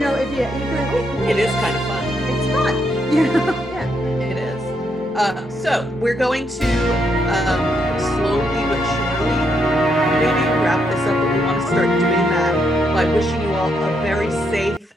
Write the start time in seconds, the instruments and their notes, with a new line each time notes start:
Already playing: double bass section C#2, felt piano C#2 A#3, cello section C#3, harp C#3 A#3 C#4 F4 A#4 F5, viola section A#3 F4, french horn section A#3 F4, violin section D#4 D#5, flute section C5
0.17 harp A#3
0.35 double bass section C#2, cello section C#3, violin section C#4 C#5, harp C#4, flute section A#4
0.58 harp A#3
0.77 viola section A#3 F4, harp C#4
0.99 harp A#3
1.16 felt piano C2, double bass section C2, cello section C3, french horn section A3 F4, viola section A3 F4, violin section F4 F5, flute section C5
1.41 harp A3
1.58 viola section A3 F4, harp C4
2.01 double bass section C2, cello section C3, felt piano C3, violin section D#4 D#5, harp A4, flute section C5
2.25 harp C5
2.45 viola section A3 F4, harp A4
2.70 harp C4
2.88 double bass section C2, cello section C3, harp A3, violin section F4 F5, flute section C5
3.13 harp C4
3.33 viola section A3 F4, harp A3
3.57 harp C4
3.78 double bass section C2, felt piano C2, cello section C3, violin section C4 C5, flute section A4
4.04 harp A3
4.27 viola section A3 F4, harp C4
4.74 double bass section C2, cello section F3, felt piano C4, harp A4
4.99 harp C5
5.21 cello section D#3, viola section A3 F4, harp A4
5.45 harp C4
5.68 double bass section C2, cello section C#3, harp A3
5.92 harp C4
6.15 cello section C3, viola section A3 F4, harp A3
6.38 harp C4
6.60 double bass section A#1, felt piano A#1, harp A#2, cello section F3, violin section A#3 C#4, viola section C#4, cor anglais F4 F5, french horn section F4, flute section A#4, concert bass drum, crash
6.84 harp C#3
7.05 harp C#4, viola section D#4
7.47 felt piano F2, cello section D#3, cor anglais D#4 D#5, french horn section D#4, flute section F#4, harp A#4, viola section F5
7.70 harp C#5
7.91 viola section F#4, harp A#4
8.13 harp C#4
8.33 cello section C#3, cor anglais C#4 C#5, french horn section C#4, flute section F4, viola section F5
8.55 harp C#4
8.99 harp C#4
9.19 felt piano A#1, harp A#2, cello section D#3, cor anglais D#4 D#5, french horn section D#4, flute section F#4
9.65 harp C#4
10.06 felt piano C#4, viola section D#4, harp A#4
10.27 harp C#5
10.48 viola section C#4, harp A#4
10.70 harp C#4
10.87 cello section C#3, cor anglais C#4 C#5, french horn section C#4, flute section F4, viola section F4
11.10 harp C#4
11.28 viola section A4
11.67 double bass section D#2, felt piano D#2, harp D#3, cello section F3, violin section A#3, french horn section F4, cor anglais F4 F5, flute section A#4, viola section A#4
11.91 harp D#4
12.11 harp A#3, viola section C5
12.34 harp F5
12.51 felt piano A#2, cello section D#3, cor anglais D#4 D#5, french horn section D#4, flute section A#4, viola section A#4, harp A#4
12.96 viola section A#4, harp A#4
13.19 harp A#3
13.37 cello section D#3, cor anglais D#4 D#5, french horn section D#4, flute section A#4, viola section A#4
13.42 harp D#4
13.62 harp A#3
13.84 harp D#4, viola section C5
14.07 harp A#3
14.26 felt piano D#2, harp D#3, cello section F3, cor anglais F4 F5, french horn section F4, flute section A#4, viola section A#4
14.52 harp D#4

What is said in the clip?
know, if you, you'd be like, oh, cool. it is kind of fun it's fun. You know? yeah. It is. Uh, so we're going to um, slowly but surely maybe wrap this up, but we want to start doing that by wishing you all a very safe,